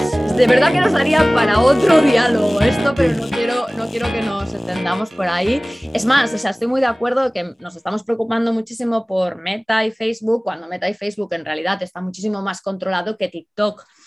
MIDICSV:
0, 0, Header, 1, 7, 480
1, 0, Start_track
1, 0, Key_signature, -6, "minor"
1, 0, Tempo, 355661
1, 173, Time_signature, 4, 2, 24, 8
1, 14821, End_track
2, 0, Start_track
2, 0, Title_t, "Tenor saxophone"
2, 0, Program_c, 0, 66
2, 1607, Note_on_c, 0, 70, 98
2, 1858, Note_on_c, 0, 68, 98
2, 1878, Note_off_c, 0, 70, 0
2, 2099, Note_on_c, 0, 66, 82
2, 2119, Note_off_c, 0, 68, 0
2, 3053, Note_off_c, 0, 66, 0
2, 14821, End_track
3, 0, Start_track
3, 0, Title_t, "Clean electric guitar"
3, 0, Program_c, 1, 27
3, 638, Note_on_c, 1, 63, 69
3, 644, Note_on_c, 1, 66, 60
3, 656, Note_on_c, 1, 70, 66
3, 980, Note_off_c, 1, 63, 0
3, 985, Note_off_c, 1, 66, 0
3, 987, Note_off_c, 1, 70, 0
3, 1601, Note_on_c, 1, 63, 75
3, 1613, Note_on_c, 1, 66, 61
3, 1614, Note_on_c, 1, 70, 72
3, 1943, Note_off_c, 1, 63, 0
3, 1945, Note_off_c, 1, 66, 0
3, 1948, Note_off_c, 1, 70, 0
3, 2562, Note_on_c, 1, 63, 86
3, 2572, Note_on_c, 1, 66, 68
3, 2576, Note_on_c, 1, 70, 96
3, 2903, Note_off_c, 1, 63, 0
3, 2904, Note_off_c, 1, 66, 0
3, 2909, Note_off_c, 1, 70, 0
3, 3516, Note_on_c, 1, 63, 81
3, 3523, Note_on_c, 1, 66, 65
3, 3532, Note_on_c, 1, 68, 89
3, 3858, Note_off_c, 1, 63, 0
3, 3861, Note_off_c, 1, 66, 0
3, 3866, Note_off_c, 1, 68, 0
3, 4477, Note_on_c, 1, 61, 81
3, 4483, Note_on_c, 1, 65, 73
3, 4493, Note_on_c, 1, 68, 99
3, 4818, Note_off_c, 1, 61, 0
3, 4821, Note_off_c, 1, 65, 0
3, 4826, Note_off_c, 1, 68, 0
3, 5446, Note_on_c, 1, 61, 72
3, 5454, Note_on_c, 1, 65, 71
3, 5460, Note_on_c, 1, 68, 92
3, 5783, Note_off_c, 1, 61, 0
3, 5786, Note_off_c, 1, 65, 0
3, 5790, Note_off_c, 1, 68, 0
3, 6416, Note_on_c, 1, 62, 74
3, 6427, Note_on_c, 1, 65, 65
3, 6430, Note_on_c, 1, 70, 90
3, 6748, Note_off_c, 1, 62, 0
3, 6750, Note_off_c, 1, 65, 0
3, 6754, Note_off_c, 1, 70, 0
3, 7368, Note_on_c, 1, 62, 83
3, 7378, Note_on_c, 1, 70, 84
3, 7379, Note_on_c, 1, 65, 59
3, 7704, Note_off_c, 1, 62, 0
3, 7706, Note_off_c, 1, 65, 0
3, 7708, Note_off_c, 1, 70, 0
3, 8323, Note_on_c, 1, 63, 89
3, 8332, Note_on_c, 1, 70, 88
3, 8333, Note_on_c, 1, 66, 68
3, 8661, Note_off_c, 1, 63, 0
3, 8663, Note_off_c, 1, 66, 0
3, 8665, Note_off_c, 1, 70, 0
3, 9282, Note_on_c, 1, 63, 72
3, 9288, Note_on_c, 1, 66, 63
3, 9296, Note_on_c, 1, 70, 78
3, 9620, Note_off_c, 1, 63, 0
3, 9623, Note_off_c, 1, 66, 0
3, 9627, Note_off_c, 1, 70, 0
3, 10246, Note_on_c, 1, 63, 68
3, 10258, Note_on_c, 1, 66, 56
3, 10260, Note_on_c, 1, 70, 85
3, 10583, Note_off_c, 1, 63, 0
3, 10586, Note_off_c, 1, 66, 0
3, 10589, Note_off_c, 1, 70, 0
3, 11213, Note_on_c, 1, 63, 74
3, 11221, Note_on_c, 1, 66, 61
3, 11227, Note_on_c, 1, 70, 77
3, 11546, Note_off_c, 1, 63, 0
3, 11550, Note_off_c, 1, 66, 0
3, 11553, Note_off_c, 1, 70, 0
3, 14821, End_track
4, 0, Start_track
4, 0, Title_t, "Transistor combo organ"
4, 0, Program_c, 2, 18
4, 0, Note_on_c, 2, 70, 94
4, 169, Note_on_c, 2, 63, 75
4, 174, Note_on_c, 2, 68, 90
4, 188, Note_off_c, 2, 70, 0
4, 383, Note_off_c, 2, 63, 0
4, 399, Note_on_c, 2, 63, 69
4, 412, Note_on_c, 2, 66, 81
4, 420, Note_off_c, 2, 68, 0
4, 510, Note_off_c, 2, 63, 0
4, 520, Note_off_c, 2, 66, 0
4, 642, Note_on_c, 2, 63, 68
4, 646, Note_on_c, 2, 66, 101
4, 870, Note_off_c, 2, 63, 0
4, 872, Note_off_c, 2, 66, 0
4, 884, Note_on_c, 2, 61, 72
4, 897, Note_on_c, 2, 65, 83
4, 994, Note_off_c, 2, 61, 0
4, 1004, Note_off_c, 2, 65, 0
4, 1125, Note_on_c, 2, 58, 62
4, 1134, Note_on_c, 2, 63, 84
4, 3472, Note_off_c, 2, 58, 0
4, 3476, Note_off_c, 2, 63, 0
4, 14821, End_track
5, 0, Start_track
5, 0, Title_t, "Tuba"
5, 0, Program_c, 3, 58
5, 172, Note_on_c, 3, 39, 101
5, 1130, Note_on_c, 3, 42, 98
5, 1151, Note_off_c, 3, 39, 0
5, 1514, Note_off_c, 3, 42, 0
5, 1610, Note_on_c, 3, 34, 103
5, 1994, Note_off_c, 3, 34, 0
5, 2090, Note_on_c, 3, 39, 99
5, 3042, Note_on_c, 3, 42, 90
5, 3063, Note_off_c, 3, 39, 0
5, 3429, Note_off_c, 3, 42, 0
5, 3530, Note_on_c, 3, 34, 101
5, 3913, Note_off_c, 3, 34, 0
5, 4010, Note_on_c, 3, 37, 96
5, 4485, Note_off_c, 3, 37, 0
5, 4964, Note_on_c, 3, 32, 87
5, 5349, Note_off_c, 3, 32, 0
5, 5455, Note_on_c, 3, 32, 88
5, 5836, Note_off_c, 3, 32, 0
5, 5941, Note_on_c, 3, 34, 99
5, 6703, Note_off_c, 3, 34, 0
5, 6892, Note_on_c, 3, 41, 79
5, 7274, Note_off_c, 3, 41, 0
5, 7379, Note_on_c, 3, 41, 82
5, 7757, Note_off_c, 3, 41, 0
5, 7855, Note_on_c, 3, 39, 95
5, 8619, Note_off_c, 3, 39, 0
5, 8805, Note_on_c, 3, 34, 81
5, 9189, Note_off_c, 3, 34, 0
5, 9293, Note_on_c, 3, 34, 82
5, 9674, Note_off_c, 3, 34, 0
5, 9770, Note_on_c, 3, 39, 94
5, 10245, Note_off_c, 3, 39, 0
5, 10736, Note_on_c, 3, 34, 79
5, 11116, Note_off_c, 3, 34, 0
5, 11211, Note_on_c, 3, 34, 81
5, 11593, Note_off_c, 3, 34, 0
5, 14821, End_track
6, 0, Start_track
6, 0, Title_t, "Two-headed folk drums"
6, 174, Note_on_c, 9, 36, 88
6, 309, Note_off_c, 9, 36, 0
6, 655, Note_on_c, 9, 37, 85
6, 790, Note_off_c, 9, 37, 0
6, 1139, Note_on_c, 9, 37, 69
6, 1274, Note_off_c, 9, 37, 0
6, 1611, Note_on_c, 9, 37, 89
6, 1613, Note_on_c, 9, 36, 79
6, 1746, Note_off_c, 9, 37, 0
6, 1748, Note_off_c, 9, 36, 0
6, 2093, Note_on_c, 9, 36, 90
6, 2228, Note_off_c, 9, 36, 0
6, 2569, Note_on_c, 9, 37, 87
6, 2704, Note_off_c, 9, 37, 0
6, 3533, Note_on_c, 9, 36, 89
6, 3539, Note_on_c, 9, 37, 82
6, 3668, Note_off_c, 9, 36, 0
6, 3674, Note_off_c, 9, 37, 0
6, 4013, Note_on_c, 9, 36, 88
6, 4148, Note_off_c, 9, 36, 0
6, 4498, Note_on_c, 9, 37, 87
6, 4633, Note_off_c, 9, 37, 0
6, 5457, Note_on_c, 9, 36, 80
6, 5460, Note_on_c, 9, 37, 82
6, 5592, Note_off_c, 9, 36, 0
6, 5594, Note_off_c, 9, 37, 0
6, 5939, Note_on_c, 9, 36, 82
6, 6074, Note_off_c, 9, 36, 0
6, 6421, Note_on_c, 9, 37, 79
6, 6556, Note_off_c, 9, 37, 0
6, 7142, Note_on_c, 9, 37, 67
6, 7277, Note_off_c, 9, 37, 0
6, 7379, Note_on_c, 9, 36, 88
6, 7382, Note_on_c, 9, 37, 81
6, 7513, Note_off_c, 9, 36, 0
6, 7517, Note_off_c, 9, 37, 0
6, 7855, Note_on_c, 9, 36, 81
6, 7990, Note_off_c, 9, 36, 0
6, 8336, Note_on_c, 9, 37, 82
6, 8471, Note_off_c, 9, 37, 0
6, 9048, Note_on_c, 9, 37, 62
6, 9183, Note_off_c, 9, 37, 0
6, 9291, Note_on_c, 9, 36, 74
6, 9294, Note_on_c, 9, 37, 77
6, 9426, Note_off_c, 9, 36, 0
6, 9429, Note_off_c, 9, 37, 0
6, 9773, Note_on_c, 9, 36, 78
6, 9908, Note_off_c, 9, 36, 0
6, 10253, Note_on_c, 9, 37, 75
6, 10388, Note_off_c, 9, 37, 0
6, 11209, Note_on_c, 9, 37, 76
6, 11212, Note_on_c, 9, 36, 78
6, 11344, Note_off_c, 9, 37, 0
6, 11346, Note_off_c, 9, 36, 0
6, 14821, End_track
7, 0, Start_track
7, 0, Title_t, "Drums"
7, 165, Note_on_c, 9, 74, 71
7, 170, Note_on_c, 9, 56, 102
7, 172, Note_on_c, 9, 63, 31
7, 300, Note_off_c, 9, 74, 0
7, 305, Note_off_c, 9, 56, 0
7, 307, Note_off_c, 9, 63, 0
7, 412, Note_on_c, 9, 63, 66
7, 547, Note_off_c, 9, 63, 0
7, 653, Note_on_c, 9, 63, 92
7, 654, Note_on_c, 9, 73, 65
7, 788, Note_off_c, 9, 63, 0
7, 789, Note_off_c, 9, 73, 0
7, 893, Note_on_c, 9, 73, 75
7, 1028, Note_off_c, 9, 73, 0
7, 1121, Note_on_c, 9, 63, 32
7, 1133, Note_on_c, 9, 74, 74
7, 1134, Note_on_c, 9, 56, 88
7, 1256, Note_off_c, 9, 63, 0
7, 1268, Note_off_c, 9, 74, 0
7, 1269, Note_off_c, 9, 56, 0
7, 1595, Note_on_c, 9, 63, 87
7, 1603, Note_on_c, 9, 73, 81
7, 1730, Note_off_c, 9, 63, 0
7, 1738, Note_off_c, 9, 73, 0
7, 1848, Note_on_c, 9, 73, 74
7, 1983, Note_off_c, 9, 73, 0
7, 2077, Note_on_c, 9, 63, 33
7, 2083, Note_on_c, 9, 56, 100
7, 2085, Note_on_c, 9, 74, 74
7, 2212, Note_off_c, 9, 63, 0
7, 2218, Note_off_c, 9, 56, 0
7, 2220, Note_off_c, 9, 74, 0
7, 2552, Note_on_c, 9, 63, 90
7, 2559, Note_on_c, 9, 73, 70
7, 2561, Note_on_c, 9, 65, 79
7, 2687, Note_off_c, 9, 63, 0
7, 2694, Note_off_c, 9, 73, 0
7, 2696, Note_off_c, 9, 65, 0
7, 2797, Note_on_c, 9, 66, 99
7, 2804, Note_on_c, 9, 73, 72
7, 2932, Note_off_c, 9, 66, 0
7, 2939, Note_off_c, 9, 73, 0
7, 3038, Note_on_c, 9, 63, 35
7, 3043, Note_on_c, 9, 56, 87
7, 3043, Note_on_c, 9, 65, 86
7, 3044, Note_on_c, 9, 74, 70
7, 3173, Note_off_c, 9, 63, 0
7, 3178, Note_off_c, 9, 56, 0
7, 3178, Note_off_c, 9, 65, 0
7, 3179, Note_off_c, 9, 74, 0
7, 3517, Note_on_c, 9, 63, 83
7, 3517, Note_on_c, 9, 64, 81
7, 3519, Note_on_c, 9, 73, 76
7, 3527, Note_on_c, 9, 66, 70
7, 3651, Note_off_c, 9, 63, 0
7, 3651, Note_off_c, 9, 64, 0
7, 3654, Note_off_c, 9, 73, 0
7, 3662, Note_off_c, 9, 66, 0
7, 3761, Note_on_c, 9, 66, 97
7, 3761, Note_on_c, 9, 73, 72
7, 3896, Note_off_c, 9, 66, 0
7, 3896, Note_off_c, 9, 73, 0
7, 3993, Note_on_c, 9, 63, 32
7, 4001, Note_on_c, 9, 65, 69
7, 4005, Note_on_c, 9, 74, 73
7, 4127, Note_off_c, 9, 63, 0
7, 4136, Note_off_c, 9, 65, 0
7, 4140, Note_off_c, 9, 74, 0
7, 4475, Note_on_c, 9, 63, 75
7, 4490, Note_on_c, 9, 73, 65
7, 4493, Note_on_c, 9, 65, 63
7, 4610, Note_off_c, 9, 63, 0
7, 4625, Note_off_c, 9, 73, 0
7, 4628, Note_off_c, 9, 65, 0
7, 4727, Note_on_c, 9, 73, 69
7, 4730, Note_on_c, 9, 65, 65
7, 4862, Note_off_c, 9, 73, 0
7, 4864, Note_off_c, 9, 65, 0
7, 4961, Note_on_c, 9, 63, 33
7, 4964, Note_on_c, 9, 74, 70
7, 4978, Note_on_c, 9, 65, 57
7, 5096, Note_off_c, 9, 63, 0
7, 5099, Note_off_c, 9, 74, 0
7, 5113, Note_off_c, 9, 65, 0
7, 5431, Note_on_c, 9, 63, 79
7, 5446, Note_on_c, 9, 73, 70
7, 5456, Note_on_c, 9, 65, 61
7, 5566, Note_off_c, 9, 63, 0
7, 5581, Note_off_c, 9, 73, 0
7, 5591, Note_off_c, 9, 65, 0
7, 5688, Note_on_c, 9, 73, 68
7, 5698, Note_on_c, 9, 65, 66
7, 5823, Note_off_c, 9, 73, 0
7, 5833, Note_off_c, 9, 65, 0
7, 5921, Note_on_c, 9, 63, 29
7, 5928, Note_on_c, 9, 74, 60
7, 5934, Note_on_c, 9, 65, 63
7, 6056, Note_off_c, 9, 63, 0
7, 6063, Note_off_c, 9, 74, 0
7, 6069, Note_off_c, 9, 65, 0
7, 6396, Note_on_c, 9, 63, 81
7, 6400, Note_on_c, 9, 73, 68
7, 6422, Note_on_c, 9, 65, 69
7, 6531, Note_off_c, 9, 63, 0
7, 6535, Note_off_c, 9, 73, 0
7, 6557, Note_off_c, 9, 65, 0
7, 6642, Note_on_c, 9, 73, 62
7, 6663, Note_on_c, 9, 65, 65
7, 6777, Note_off_c, 9, 73, 0
7, 6798, Note_off_c, 9, 65, 0
7, 6883, Note_on_c, 9, 74, 61
7, 6892, Note_on_c, 9, 63, 31
7, 6896, Note_on_c, 9, 65, 64
7, 7018, Note_off_c, 9, 74, 0
7, 7027, Note_off_c, 9, 63, 0
7, 7031, Note_off_c, 9, 65, 0
7, 7353, Note_on_c, 9, 63, 69
7, 7361, Note_on_c, 9, 73, 71
7, 7373, Note_on_c, 9, 65, 66
7, 7373, Note_on_c, 9, 66, 65
7, 7488, Note_off_c, 9, 63, 0
7, 7496, Note_off_c, 9, 73, 0
7, 7508, Note_off_c, 9, 65, 0
7, 7508, Note_off_c, 9, 66, 0
7, 7596, Note_on_c, 9, 73, 68
7, 7607, Note_on_c, 9, 65, 69
7, 7731, Note_off_c, 9, 73, 0
7, 7742, Note_off_c, 9, 65, 0
7, 7835, Note_on_c, 9, 74, 66
7, 7841, Note_on_c, 9, 63, 32
7, 7970, Note_off_c, 9, 74, 0
7, 7976, Note_off_c, 9, 63, 0
7, 8320, Note_on_c, 9, 63, 72
7, 8324, Note_on_c, 9, 73, 62
7, 8455, Note_off_c, 9, 63, 0
7, 8459, Note_off_c, 9, 73, 0
7, 8566, Note_on_c, 9, 73, 65
7, 8701, Note_off_c, 9, 73, 0
7, 8805, Note_on_c, 9, 74, 66
7, 8806, Note_on_c, 9, 63, 32
7, 8940, Note_off_c, 9, 74, 0
7, 8941, Note_off_c, 9, 63, 0
7, 9277, Note_on_c, 9, 63, 75
7, 9281, Note_on_c, 9, 73, 70
7, 9412, Note_off_c, 9, 63, 0
7, 9416, Note_off_c, 9, 73, 0
7, 9515, Note_on_c, 9, 73, 63
7, 9650, Note_off_c, 9, 73, 0
7, 9760, Note_on_c, 9, 74, 61
7, 9766, Note_on_c, 9, 63, 28
7, 9895, Note_off_c, 9, 74, 0
7, 9901, Note_off_c, 9, 63, 0
7, 10236, Note_on_c, 9, 73, 60
7, 10245, Note_on_c, 9, 63, 76
7, 10371, Note_off_c, 9, 73, 0
7, 10380, Note_off_c, 9, 63, 0
7, 10480, Note_on_c, 9, 73, 63
7, 10615, Note_off_c, 9, 73, 0
7, 10718, Note_on_c, 9, 74, 58
7, 10730, Note_on_c, 9, 63, 31
7, 10853, Note_off_c, 9, 74, 0
7, 10865, Note_off_c, 9, 63, 0
7, 11202, Note_on_c, 9, 73, 64
7, 11207, Note_on_c, 9, 63, 68
7, 11337, Note_off_c, 9, 73, 0
7, 11341, Note_off_c, 9, 63, 0
7, 11444, Note_on_c, 9, 73, 58
7, 11579, Note_off_c, 9, 73, 0
7, 14821, End_track
0, 0, End_of_file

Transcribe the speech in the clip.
De verdad que nos mm. daría para otro diálogo esto, pero no, quiero, no quiero que nos extendamos por ahí. Es más, o sea, estoy muy de acuerdo que nos estamos preocupando muchísimo por Meta y Facebook, cuando Meta y Facebook en realidad está muchísimo más controlado que TikTok.